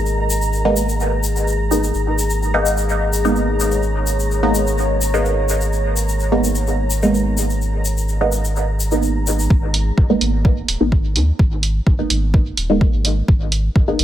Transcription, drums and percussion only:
0.06 shaker soft
0.30 shaker loud
0.42 shaker medium
0.53 shaker soft
0.76 shaker loud
0.89 shaker medium
1.00 shaker soft
1.23 shaker medium
1.36 shaker medium
1.47 shaker soft
1.72 shaker medium
1.83 shaker medium
1.94 shaker soft
2.19 shaker medium
2.30 shaker medium
2.43 shaker soft
2.66 shaker medium
2.77 shaker medium
2.89 shaker soft
3.13 shaker medium
3.25 shaker soft
3.36 shaker soft
3.60 shaker medium
3.71 shaker soft
3.83 shaker soft
4.07 shaker medium
4.19 shaker medium
4.31 shaker soft
4.55 shaker medium
4.67 shaker soft
4.78 shaker soft
5.01 shaker medium
5.14 shaker soft
5.25 shaker soft
5.49 shaker medium
5.61 shaker soft
5.73 shaker soft
5.96 shaker medium
6.09 shaker soft
6.20 shaker soft
6.44 shaker medium
6.55 shaker soft
6.67 shaker soft
6.90 shaker medium
7.02 shaker soft
7.14 shaker soft
7.37 shaker medium
7.50 shaker soft
7.61 shaker soft
7.85 shaker medium
7.97 shaker medium
8.09 shaker soft
8.32 shaker medium
8.45 shaker soft
8.56 shaker soft
8.80 shaker medium
8.91 shaker soft
9.03 shaker soft
9.27 shaker medium
9.39 shaker soft
9.50 kick loud
9.74 closed hi-hat medium
9.98 kick loud
10.21 closed hi-hat medium
10.45 kick loud
10.68 closed hi-hat medium
10.92 kick loud
11.16 closed hi-hat medium
11.39 kick loud
11.63 closed hi-hat medium
11.87 kick loud
12.10 closed hi-hat medium
12.34 kick loud
12.57 closed hi-hat medium
12.81 kick loud
13.05 closed hi-hat medium
13.28 kick loud
13.52 closed hi-hat medium
13.76 kick loud
13.99 closed hi-hat medium

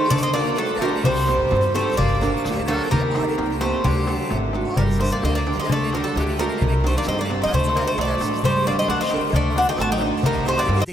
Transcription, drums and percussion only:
0.11 darbuka dum medium
0.23 darbuka tek soft
0.34 darbuka tek medium
0.58 darbuka tek medium
0.70 darbuka tek soft
0.81 darbuka tek medium
0.94 darbuka tek soft
1.04 darbuka dum medium
1.28 darbuka tek medium
1.40 darbuka tek soft
1.52 darbuka tek medium
1.76 darbuka tek medium
1.99 darbuka dum medium
2.22 darbuka tek medium
2.45 darbuka tek medium
2.69 darbuka tek medium
2.92 darbuka dum medium
3.15 darbuka tek medium
3.26 darbuka tek soft
3.38 darbuka tek medium
3.61 darbuka tek medium
3.84 darbuka dum medium
3.96 darbuka tek soft
4.07 darbuka tek medium
4.19 darbuka tek soft
4.30 darbuka tek medium
4.42 darbuka tek soft
4.53 darbuka tek medium
4.77 darbuka dum medium
5.00 darbuka tek medium
5.11 darbuka tek soft
5.23 darbuka tek medium
5.35 darbuka tek soft
5.47 darbuka tek medium
5.70 darbuka dum medium
5.93 darbuka tek medium
6.05 darbuka tek soft
6.16 darbuka tek medium
6.28 darbuka tek soft
6.39 darbuka tek medium
6.62 darbuka dum medium
6.84 darbuka tek medium
6.96 darbuka tek soft
7.07 darbuka tek medium
7.19 darbuka tek soft
7.30 darbuka tek medium
7.54 darbuka dum medium
7.76 darbuka tek medium
7.87 darbuka tek soft
7.98 darbuka tek medium
8.21 darbuka tek medium
8.32 darbuka tek soft
8.44 darbuka dum medium
8.67 darbuka tek medium
8.78 darbuka tek soft
8.88 darbuka tek medium
9.00 darbuka tek soft
9.11 darbuka tek medium
9.33 darbuka dum medium
9.56 darbuka tek medium
9.67 darbuka tek soft
9.78 darbuka tek medium
9.90 darbuka tek soft
10.01 darbuka tek medium
10.23 darbuka dum medium
10.46 darbuka tek medium
10.58 darbuka tek soft
10.69 darbuka tek medium
10.80 darbuka tek soft

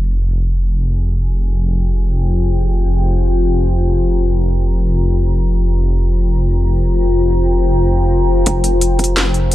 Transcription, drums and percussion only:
8.46 kick loud
8.46 closed hi-hat medium
8.64 closed hi-hat medium
8.81 closed hi-hat medium
8.99 kick medium
8.99 closed hi-hat soft
9.04 closed hi-hat medium
9.17 snare loud
9.17 closed hi-hat medium
9.34 closed hi-hat soft

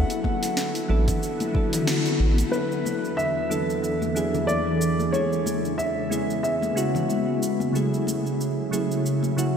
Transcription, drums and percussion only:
0.10 open hi-hat soft
0.10 shaker soft
0.24 kick medium
0.24 high conga medium
0.43 snare soft
0.43 open hi-hat medium
0.43 shaker medium
0.57 snare loud
0.57 shaker medium
0.75 open hi-hat soft
0.75 shaker soft
0.90 high conga medium
1.08 kick loud
1.08 open hi-hat medium
1.08 low conga medium
1.08 shaker medium
1.23 shaker medium
1.40 open hi-hat soft
1.40 high conga medium
1.40 shaker soft
1.55 kick loud
1.73 open hi-hat medium
1.73 low conga medium
1.73 shaker medium
1.87 snare loud
1.87 high conga medium
1.87 shaker medium
2.06 open hi-hat soft
2.06 shaker soft
2.38 open hi-hat medium
2.38 high conga medium
2.38 shaker medium
2.53 shaker soft
2.72 shaker soft
2.85 high conga medium
2.85 shaker medium
3.05 shaker soft
3.19 shaker soft
3.51 high conga medium
3.51 shaker medium
3.70 shaker soft
3.84 shaker soft
4.02 high conga medium
4.02 shaker soft
4.16 shaker medium
4.34 low conga medium
4.34 shaker soft
4.49 high conga medium
4.49 shaker soft
4.81 shaker medium
4.99 high conga medium
4.99 shaker soft
5.14 shaker soft
5.33 shaker soft
5.46 high conga medium
5.46 shaker medium
5.65 shaker soft
5.79 shaker soft
6.11 high conga medium
6.11 shaker medium
6.30 shaker soft
6.44 shaker soft
6.62 high conga medium
6.62 shaker soft
6.77 shaker medium
6.95 low conga medium
6.95 shaker soft
7.09 high conga medium
7.09 shaker soft
7.43 shaker medium
7.60 high conga medium
7.60 shaker soft
7.75 shaker soft
7.94 shaker soft
8.07 high conga medium
8.07 shaker medium
8.26 shaker soft
8.41 shaker soft
8.73 high conga medium
8.73 shaker medium
8.91 shaker soft
9.06 shaker soft
9.23 high conga medium
9.23 shaker soft
9.38 shaker medium

